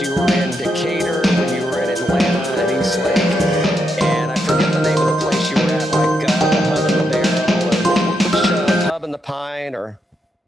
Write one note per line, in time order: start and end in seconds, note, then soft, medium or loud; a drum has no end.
0.00 3.63 G6 medium
0.00 tambourine medium
0.00 riser medium
0.04 shaker medium
0.16 0.33 F3 medium
0.16 0.33 F4 medium
0.16 0.33 G4 medium
0.16 0.33 G#4 medium
0.16 0.33 C5 medium
0.16 0.33 F5 medium
0.16 tambourine soft
0.16 high conga medium
0.16 shaker soft
0.28 snare loud
0.28 tambourine soft
0.28 shaker soft
0.41 shaker soft
0.52 tambourine medium
0.52 shaker medium
0.64 0.97 F3 medium
0.64 0.97 F4 medium
0.64 0.97 G4 medium
0.64 0.97 G#4 medium
0.64 0.97 C5 medium
0.64 0.97 D#5 medium
0.64 tambourine soft
0.64 shaker soft
0.75 tambourine soft
0.75 shaker soft
0.89 shaker soft
1.00 1.27 F3 medium
1.00 1.27 F4 medium
1.00 1.27 G4 medium
1.00 1.27 G#4 medium
1.00 1.27 C5 medium
1.00 1.27 D#5 medium
1.00 tambourine medium
1.00 shaker medium
1.13 tambourine soft
1.13 shaker soft
1.24 snare loud
1.24 tambourine soft
1.24 high conga medium
1.24 shaker soft
1.37 1.53 F3 medium
1.37 1.53 F4 medium
1.37 1.53 G4 medium
1.37 1.53 G#4 medium
1.37 1.53 C5 medium
1.37 1.53 D#5 medium
1.37 shaker soft
1.48 tambourine medium
1.48 shaker medium
1.60 tambourine soft
1.60 shaker soft
1.72 1.89 G3 medium
1.72 1.89 F4 medium
1.72 1.89 G4 medium
1.72 1.89 G#4 medium
1.72 1.89 B4 medium
1.72 1.89 D5 medium
1.72 tambourine soft
1.72 shaker soft
1.84 tambourine soft
1.84 shaker soft
1.95 tambourine medium
1.95 shaker medium
2.08 2.25 G3 medium
2.08 2.25 F4 medium
2.08 2.25 G4 medium
2.08 2.25 G#4 medium
2.08 2.25 B4 medium
2.08 2.25 F5 medium
2.08 tambourine soft
2.08 high conga medium
2.08 shaker soft
2.20 snare loud
2.20 tambourine soft
2.20 shaker soft
2.32 tambourine soft
2.32 shaker soft
2.44 tambourine medium
2.44 shaker medium
2.57 2.89 G3 medium
2.57 2.89 F4 medium
2.57 2.89 G4 medium
2.57 2.89 G#4 medium
2.57 2.89 B4 medium
2.57 2.89 D5 medium
2.57 tambourine soft
2.57 shaker soft
2.68 tambourine soft
2.68 shaker soft
2.81 tambourine soft
2.81 high conga medium
2.81 shaker soft
2.91 tambourine medium
2.91 shaker medium
3.04 3.21 G3 medium
3.04 3.21 F4 medium
3.04 3.21 G4 medium
3.04 3.21 G#4 medium
3.04 3.21 B4 medium
3.04 3.21 D5 loud
3.04 tambourine soft
3.04 shaker soft
3.16 snare loud
3.16 tambourine soft
3.16 shaker soft
3.29 3.38 G3 medium
3.29 3.38 F4 medium
3.29 3.38 G4 medium
3.29 3.38 G#4 medium
3.29 3.38 B4 medium
3.29 3.38 D5 medium
3.29 tambourine soft
3.29 shaker soft
3.40 3.57 D#3 medium
3.40 3.57 F4 medium
3.40 3.57 G4 medium
3.40 3.57 G#4 medium
3.40 3.57 B4 medium
3.40 3.57 D5 medium
3.40 tambourine medium
3.40 high conga medium
3.40 shaker medium
3.52 tambourine soft
3.52 shaker soft
3.64 3.81 D#3 medium
3.64 3.81 F4 medium
3.64 3.81 G4 medium
3.64 3.81 A#4 medium
3.64 3.81 C5 medium
3.64 3.81 D#5 medium
3.64 8.90 G6 medium
3.64 kick loud
3.64 snare soft
3.77 closed hi-hat medium
3.88 open hi-hat loud
4.01 4.17 D#3 medium
4.01 4.17 F4 medium
4.01 4.17 G4 medium
4.01 4.17 A#4 medium
4.01 4.17 C5 medium
4.01 4.17 F5 medium
4.01 4.14 C6 medium
4.01 snare soft
4.01 closed hi-hat medium
4.12 kick loud
4.36 snare soft
4.36 open hi-hat loud
4.49 4.81 D#3 medium
4.49 4.81 F4 medium
4.49 4.81 G4 medium
4.49 4.81 A#4 medium
4.49 4.81 C5 medium
4.49 4.81 D#5 loud
4.49 4.62 F6 medium
4.49 closed hi-hat medium
4.60 kick loud
4.60 snare medium
4.73 closed hi-hat soft
4.84 5.11 D#3 medium
4.84 5.11 F4 medium
4.84 5.11 G4 medium
4.84 5.11 A#4 medium
4.84 5.11 C5 medium
4.84 5.11 D#5 medium
4.84 open hi-hat loud
4.97 5.04 C6 medium
4.97 closed hi-hat medium
5.08 5.16 C6 medium
5.08 kick loud
5.21 5.31 F4 medium
5.21 5.31 G4 medium
5.21 5.31 A#4 medium
5.21 5.31 C5 medium
5.21 5.31 D#5 medium
5.21 closed hi-hat medium
5.32 snare medium
5.32 open hi-hat loud
5.45 closed hi-hat medium
5.56 5.73 D#3 medium
5.56 5.73 D#4 medium
5.56 5.73 G4 medium
5.56 5.73 A#4 medium
5.56 5.73 C5 medium
5.56 5.73 D#5 medium
5.56 kick loud
5.56 snare medium
5.69 closed hi-hat medium
5.80 open hi-hat loud
5.93 6.09 D#3 medium
5.93 6.09 D#4 medium
5.93 6.09 G4 medium
5.93 6.09 A#4 medium
5.93 6.09 C5 medium
5.93 6.09 F5 medium
5.93 6.06 C6 medium
5.93 closed hi-hat medium
6.04 kick loud
6.28 snare medium
6.28 open hi-hat loud
6.41 6.73 D#3 medium
6.41 6.73 D#4 medium
6.41 6.73 G4 medium
6.41 6.73 A#4 medium
6.41 6.73 C5 medium
6.41 6.73 D#5 loud
6.41 6.76 G5 medium
6.41 closed hi-hat medium
6.52 kick loud
6.52 snare medium
6.65 closed hi-hat soft
6.76 7.03 D#3 medium
6.76 7.03 D#4 medium
6.76 7.03 G4 medium
6.76 7.03 A#4 medium
6.76 7.03 C5 medium
6.76 7.03 D#5 medium
6.76 open hi-hat loud
6.89 snare medium
6.89 closed hi-hat medium
7.00 kick loud
7.13 7.23 F3 medium
7.13 7.23 D#4 medium
7.13 7.23 G4 medium
7.13 7.23 A#4 medium
7.13 7.23 C5 medium
7.13 7.23 D#5 medium
7.13 closed hi-hat medium
7.24 snare medium
7.24 open hi-hat loud
7.37 closed hi-hat medium
7.48 7.65 F3 medium
7.48 7.65 F4 medium
7.48 7.65 G4 medium
7.48 7.65 G#4 medium
7.48 7.65 C5 medium
7.48 7.65 D#5 medium
7.48 kick loud
7.48 snare medium
7.61 closed hi-hat soft
7.72 snare medium
7.72 open hi-hat loud
7.85 8.01 F3 medium
7.85 8.01 F4 medium
7.85 8.01 G4 medium
7.85 8.01 G#4 medium
7.85 8.01 C5 medium
7.85 8.01 F5 medium
7.85 7.98 C6 medium
7.85 closed hi-hat medium
7.96 kick loud
7.96 snare medium
8.20 snare medium
8.20 open hi-hat loud
8.33 8.65 F3 medium
8.33 8.65 F4 medium
8.33 8.65 G4 medium
8.33 8.65 G#4 medium
8.33 8.65 C5 medium
8.33 8.65 D#5 loud
8.33 8.46 F6 medium
8.33 closed hi-hat medium
8.44 kick loud
8.44 snare medium
8.57 closed hi-hat soft
8.68 8.90 F3 medium
8.68 8.90 F4 medium
8.68 8.90 G4 medium
8.68 8.90 G#4 medium
8.68 8.90 C5 medium
8.68 8.90 D#5 medium
8.68 8.76 G6 medium
8.68 snare medium
8.68 open hi-hat loud
8.81 8.88 G6 medium
8.81 closed hi-hat medium